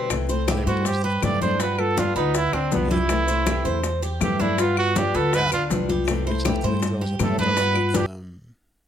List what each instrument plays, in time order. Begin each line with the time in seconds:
Already playing: steel-string acoustic guitar B3 G4
0.09 upright bass C2, steel-string acoustic guitar C3 E3 A3 C4 E4, high bongo, high conga, claves, maracas
0.29 steel-string acoustic guitar A3 C4 E4, cuban tres C5, high bongo, high conga, maracas
0.47 steel-string acoustic guitar C3 E3 A3 C4 E4, cuban tres G4, high bongo, high conga, claves, maracas
0.66 upright bass G2, steel-string acoustic guitar A3 C4 E4, trumpet F#4, cuban tres C5, high bongo, high conga, maracas
0.85 trumpet G4, muted steel-string acoustic guitar stroke, high bongo, high conga, maracas
1.04 cuban tres G4, trumpet B4, high bongo, high conga
1.22 upright bass G2, steel-string acoustic guitar C3 E3 A3 C4 E4, trumpet D5, high bongo, low bongo, high conga, claves, maracas
1.40 steel-string acoustic guitar A3 C4 E4, cuban tres D4, trumpet C5, high conga, maracas
1.59 steel-string acoustic guitar G3 B3 F4, cuban tres B3, trumpet B4, high bongo, high conga, maracas
1.77 steel-string acoustic guitar B3 F4, trumpet A4, high bongo, high conga, claves
1.96 steel-string acoustic guitar G3 B3 F4, cuban tres D4, trumpet F4, high bongo, high conga, maracas
2.15 upright bass D2, cuban tres B3, steel-string acoustic guitar B3 F4, trumpet D#4, high bongo, high conga, maracas
2.34 trumpet E4, muted steel-string acoustic guitar stroke, high bongo, high conga, maracas
2.52 upright bass D2, trumpet C4, cuban tres D4, high bongo, high conga, claves
2.71 upright bass C2, steel-string acoustic guitar G3 B3 F4, trumpet B3, high bongo, low bongo, high conga, maracas
2.90 steel-string acoustic guitar B3 F4, trumpet E4, cuban tres G4, high conga, maracas
3.08 steel-string acoustic guitar C3 E3 A3 C4 E4, high bongo, high conga, claves, maracas
3.27 steel-string acoustic guitar A3 C4 E4, cuban tres C5, high bongo, high conga, maracas
3.45 steel-string acoustic guitar C3 E3 A3 C4 E4, cuban tres G4, high bongo, high conga, claves, maracas
3.64 upright bass E2, steel-string acoustic guitar A3 C4 E4, cuban tres C5, high bongo, high conga, maracas
3.83 muted steel-string acoustic guitar stroke, high bongo, high conga, maracas
4.02 cuban tres G4, high bongo, high conga, maracas
4.20 upright bass G2, steel-string acoustic guitar C3 E3 A3 C4 E4, trumpet G4, high bongo, low bongo, high conga, claves, maracas
4.39 steel-string acoustic guitar A3 C4 E4, cuban tres D4, trumpet E4, high conga, maracas
4.58 steel-string acoustic guitar G3 B3 F4, cuban tres B3, trumpet F4, high bongo, high conga, maracas
4.77 steel-string acoustic guitar B3 F4, trumpet F#4, high bongo, high conga, claves
4.96 steel-string acoustic guitar G3 B3 F4, cuban tres D4, trumpet G4, high bongo, high conga, maracas
5.14 upright bass D2, cuban tres B3, steel-string acoustic guitar B3 F4, trumpet A4, high bongo, high conga, maracas
5.33 trumpet B4, muted steel-string acoustic guitar stroke, high bongo, high conga, maracas
5.51 upright bass D2, cuban tres D4, trumpet F4, high bongo, high conga, claves, maracas
5.70 upright bass C2, steel-string acoustic guitar G3 B3 F4, high bongo, low bongo, high conga, maracas
5.88 steel-string acoustic guitar B3 F4, cuban tres G4, high conga, maracas
6.07 steel-string acoustic guitar C3 E3 A3 C4 E4, high bongo, high conga, claves, maracas
6.26 steel-string acoustic guitar A3 C4 E4, cuban tres C5, high bongo, high conga
6.45 steel-string acoustic guitar C3 E3 A3 C4 E4, cuban tres G4, high bongo, high conga, claves, maracas
6.63 upright bass G2, steel-string acoustic guitar A3 C4 E4, cuban tres C5, high bongo, high conga, maracas
6.82 muted steel-string acoustic guitar stroke, high bongo, high conga, maracas
7.01 cuban tres G4, high bongo, high conga
7.19 upright bass G2, steel-string acoustic guitar C3 E3 A3 C4 E4, trumpet A4, high bongo, low bongo, high conga, claves, maracas
7.38 steel-string acoustic guitar A3 C4 E4, cuban tres D4, trumpet B4, high conga, maracas
7.56 steel-string acoustic guitar G3 B3 F4, cuban tres B3, high bongo, high conga, maracas
7.74 steel-string acoustic guitar B3 F4, high bongo, high conga, claves
7.93 steel-string acoustic guitar G3 B3 F4, cuban tres D4, trumpet G4, high bongo, high conga, maracas